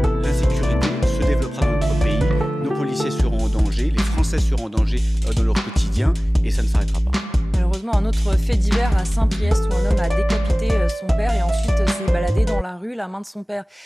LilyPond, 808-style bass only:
\new Staff \with { instrumentName = "808-style bass" } { \clef bass \time 4/4 \key a \minor \tempo 4 = 152 a,,4 a,,8. c,16 r8 a,,8 a,,8 r8 | a,,4 a,,8 a,,8 r2 | a,,8. g,,16 a,,4. a,,8 a,,8 r8 | a,,4. a,,8 r8 a,,8 a,16 a,,8. |
a,,4 a,,8. c,16 r8 a,,8 a,,8 r8 | a,,4 a,,8 a,,4 a,,8 g,,16 a,,8 e,16 | a,,8. g,,16 a,,4. a,,8 a,,8 r8 | a,,4. a,,8 r8 a,,8 a,16 a,,8. | }